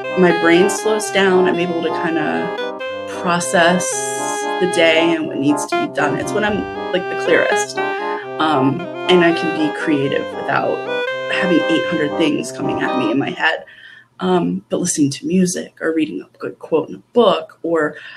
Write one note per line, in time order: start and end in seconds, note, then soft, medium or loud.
0.00 0.21 C3 medium
0.00 0.29 C5 loud
0.08 0.26 G3 medium
0.08 0.26 C4 medium
0.08 0.26 D#4 medium
0.08 0.26 G4 medium
0.29 0.71 C3 medium
0.29 0.55 G#4 loud
0.55 0.75 G#3 medium
0.55 0.76 D4 medium
0.55 0.76 F4 medium
0.55 0.77 G4 loud
0.60 0.76 G#4 medium
0.78 0.99 G#3 medium
0.78 1.03 G#4 loud
0.83 0.99 D4 medium
0.83 0.99 F4 medium
0.83 1.00 G#4 medium
1.02 1.47 C3 medium
1.02 1.31 G4 loud
1.30 1.52 G#3 medium
1.30 1.53 F4 medium
1.34 1.52 D4 medium
1.34 1.52 F4 medium
1.34 1.52 G#4 medium
1.53 1.99 C3 medium
1.53 2.08 F4 loud
1.87 2.05 G#3 medium
1.87 2.05 D4 medium
1.87 2.05 F4 medium
1.87 2.05 G#4 medium
2.06 2.49 C3 medium
2.06 2.33 G4 loud
2.33 2.57 G#4 loud
2.38 2.55 G3 medium
2.38 2.55 C4 medium
2.38 2.55 D#4 medium
2.38 2.56 G4 medium
2.58 2.77 G3 medium
2.58 2.78 C4 medium
2.58 2.78 D#4 medium
2.58 2.78 G4 medium
2.58 2.69 B4 medium
2.80 3.11 C5 loud
2.85 3.26 G2 medium
3.10 3.30 G3 medium
3.10 3.30 C4 medium
3.10 3.31 D#4 medium
3.10 3.31 G4 medium
3.10 3.38 B4 medium
3.37 3.79 C3 medium
3.37 3.94 C5 loud
3.64 3.83 G3 medium
3.64 3.84 C4 medium
3.64 3.84 D#4 medium
3.64 3.84 G4 medium
3.90 4.29 C3 medium
3.90 5.47 G#4 loud
4.17 4.35 G#3 medium
4.17 4.34 D4 medium
4.17 4.35 F4 medium
4.17 4.35 G#4 medium
4.42 4.58 G#3 medium
4.42 4.58 D4 medium
4.42 4.59 F4 medium
4.42 4.59 G#4 medium
4.67 5.06 C3 medium
4.95 5.11 G#3 medium
4.95 5.11 D4 medium
4.95 5.12 F4 medium
4.95 5.12 G#4 loud
5.19 5.59 C3 loud
5.47 5.64 G#3 medium
5.47 5.64 D4 medium
5.47 5.64 F4 medium
5.47 5.64 G#4 loud
5.72 6.09 C3 medium
5.72 5.84 F4 loud
5.98 6.14 G3 medium
5.98 6.15 C4 medium
5.98 6.15 D#4 medium
5.98 6.22 G4 medium
5.98 6.15 G4 medium
6.21 6.37 G3 medium
6.21 6.38 C4 medium
6.21 6.38 D#4 medium
6.21 6.46 F4 loud
6.21 6.38 G4 medium
6.45 6.85 G2 medium
6.45 6.77 G4 loud
6.73 6.90 G3 medium
6.73 6.91 C4 medium
6.73 6.91 D#4 medium
6.73 6.91 G4 medium
6.73 6.99 G#4 medium
6.97 7.39 C3 medium
6.97 7.28 G4 loud
7.26 7.43 G3 medium
7.26 7.44 C4 medium
7.26 7.43 D#4 medium
7.26 7.44 G4 medium
7.26 7.50 C5 loud
7.50 7.88 C3 medium
7.50 7.63 G#4 loud
7.74 7.92 G#3 medium
7.74 7.92 D4 medium
7.74 7.93 F4 medium
7.74 8.00 G4 loud
7.74 7.93 G#4 medium
7.98 8.15 G#3 medium
7.98 8.16 D4 medium
7.98 8.16 F4 medium
7.98 8.15 G#4 loud
7.98 8.16 G#4 medium
8.15 8.25 G#4 medium
8.21 8.62 C3 medium
8.21 8.52 G4 loud
8.52 8.69 G#3 medium
8.52 8.69 D4 medium
8.52 8.69 F4 medium
8.52 8.76 F4 medium
8.52 8.69 G#4 medium
8.74 9.15 C3 medium
8.79 8.86 F4 medium
8.84 8.96 D#4 medium
8.94 9.31 F4 loud
9.04 9.21 G#3 medium
9.04 9.22 D4 medium
9.04 9.22 F4 medium
9.04 9.22 G#4 medium
9.29 9.67 C3 medium
9.29 9.56 G4 loud
9.54 9.71 G3 medium
9.54 9.71 C4 medium
9.54 9.72 D#4 medium
9.54 9.72 G4 medium
9.59 9.83 G#4 medium
9.78 9.95 G3 medium
9.78 9.95 C4 medium
9.78 9.95 D#4 medium
9.78 9.96 G4 medium
9.78 10.04 B4 loud
10.01 10.42 G2 medium
10.01 10.34 C5 loud
10.30 10.47 G3 medium
10.30 10.48 C4 medium
10.30 10.48 D#4 medium
10.30 10.48 G4 medium
10.30 10.58 G#4 medium
10.55 10.95 C3 medium
10.55 10.88 G4 loud
10.83 11.00 G3 medium
10.83 11.01 C4 medium
10.83 11.01 D#4 medium
10.83 11.01 G4 medium
10.83 11.06 B4 loud
11.07 11.45 C3 medium
11.07 12.58 C5 loud
11.33 11.50 G3 medium
11.33 11.50 C4 medium
11.33 11.50 D#4 medium
11.33 11.51 G4 medium
11.57 11.73 G3 medium
11.57 11.74 C4 medium
11.57 11.74 D#4 medium
11.57 11.74 G4 medium
11.78 12.20 G2 medium
12.09 12.26 G3 medium
12.09 12.26 C4 medium
12.09 12.27 D#4 medium
12.09 12.27 G4 loud
12.32 12.73 C3 medium
12.61 12.78 G3 medium
12.61 12.78 C4 medium
12.61 12.79 D#4 medium
12.61 12.79 G4 medium
12.84 13.10 G3 medium
12.84 13.10 C4 medium
12.84 13.10 D#4 medium
12.84 13.10 G4 loud
12.84 13.11 D#5 loud